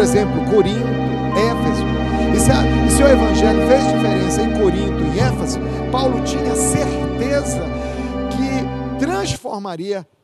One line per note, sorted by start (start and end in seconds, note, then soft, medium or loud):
0.00 0.72 C2 medium
0.00 0.72 C3 medium
0.00 0.58 G3 medium
0.00 0.58 B3 medium
0.00 0.72 B3 medium
0.00 0.72 G4 medium
0.00 0.76 B4 medium
0.00 0.71 D5 soft
0.00 0.76 D5 medium
0.00 0.75 G5 medium
0.00 2.94 D#7 medium
0.74 5.16 C2 medium
0.74 5.16 C3 medium
0.74 5.16 A#3 medium
0.74 5.16 D#4 medium
0.74 5.15 G4 medium
0.74 5.21 A#4 medium
0.74 5.16 D#5 medium
0.74 5.21 D#5 medium
0.74 5.16 G5 medium
1.32 4.61 C6 medium
5.19 9.36 C2 medium
5.19 6.83 C3 medium
5.19 9.36 C3 soft
5.19 7.38 F#3 soft
5.19 7.39 A3 soft
5.19 7.38 D4 medium
5.19 7.38 F#4 medium
5.19 7.43 A4 medium
5.19 9.36 D5 soft
5.19 9.36 D5 medium
5.19 7.43 F#5 soft
5.19 8.49 A5 soft
7.42 9.29 G3 soft
7.42 9.29 B3 soft
7.42 9.36 B3 soft
7.42 9.36 G4 soft
7.42 9.36 B4 medium
7.42 9.36 G5 soft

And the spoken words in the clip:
exemplo, Corinto, Éfeso. E se, a, e se o evangelho fez diferença em Corinto em Éfeso, Paulo tinha certeza que transformaria